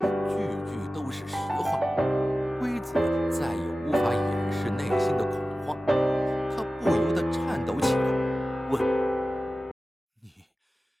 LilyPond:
<<
  \new Staff \with { instrumentName = "Upright piano" } { \time 6/8 \key g \major \tempo 4. = 62 << { r2 <g'' b''>16 <fis'' a''>16 <e'' g''>16 <d'' fis''>16~ | <d'' fis''>16 r2 r8. | r2. | r2. |
r2. | } \\ { <fis' g' b' d''>2. | <ees' g' c'' d''>4. <e' gis' bis' d''>4. | <fis' g' b' d''>4 r8 <fis' g' b' e''>4 r8 | <ees' g' c'' d''>4 r8 <e' g' gis' bis' d''>4 r8 |
<c' g' a' b'>4 r8 <c' g' a' b'>4 r8 | } >> }
  \new Staff \with { instrumentName = "Upright piano" } { \clef bass \time 6/8 \key g \major <g,, g,>2. | <c, c>4. <e, e>4. | <g,, g,>2. | <c, c>4. <e, e>4. |
<c, c>2. | }
>>